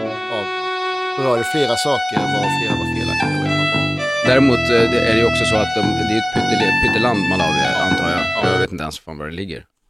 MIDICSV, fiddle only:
0, 0, Header, 1, 2, 480
1, 0, Start_track
1, 0, Key_signature, 3, "minor"
1, 0, Tempo, 522648
1, 61, Time_signature, 4, 2, 24, 8
1, 7943, End_track
2, 0, Start_track
2, 0, Title_t, "Fiddle"
2, 0, Program_c, 0, 110
2, 64, Note_on_c, 0, 66, 86
2, 1232, Note_off_c, 0, 66, 0
2, 1253, Note_on_c, 0, 78, 79
2, 1946, Note_off_c, 0, 78, 0
2, 1982, Note_on_c, 0, 78, 94
2, 2231, Note_on_c, 0, 81, 93
2, 2245, Note_off_c, 0, 78, 0
2, 2692, Note_off_c, 0, 81, 0
2, 2698, Note_on_c, 0, 81, 94
2, 2939, Note_on_c, 0, 79, 102
2, 2952, Note_off_c, 0, 81, 0
2, 3180, Note_off_c, 0, 79, 0
2, 3186, Note_on_c, 0, 76, 101
2, 3635, Note_off_c, 0, 76, 0
2, 3665, Note_on_c, 0, 74, 87
2, 3909, Note_on_c, 0, 76, 88
2, 3923, Note_off_c, 0, 74, 0
2, 4139, Note_off_c, 0, 76, 0
2, 4145, Note_on_c, 0, 76, 101
2, 5100, Note_on_c, 0, 78, 106
2, 5113, Note_off_c, 0, 76, 0
2, 5813, Note_off_c, 0, 78, 0
2, 5818, Note_on_c, 0, 78, 106
2, 6063, Note_on_c, 0, 81, 115
2, 6077, Note_off_c, 0, 78, 0
2, 6544, Note_off_c, 0, 81, 0
2, 6553, Note_on_c, 0, 81, 103
2, 6787, Note_on_c, 0, 80, 119
2, 6800, Note_off_c, 0, 81, 0
2, 7023, Note_on_c, 0, 78, 108
2, 7037, Note_off_c, 0, 80, 0
2, 7509, Note_on_c, 0, 76, 94
2, 7523, Note_off_c, 0, 78, 0
2, 7736, Note_off_c, 0, 76, 0
2, 7741, Note_on_c, 0, 78, 112
2, 7943, Note_off_c, 0, 78, 0
2, 7943, End_track
0, 0, End_of_file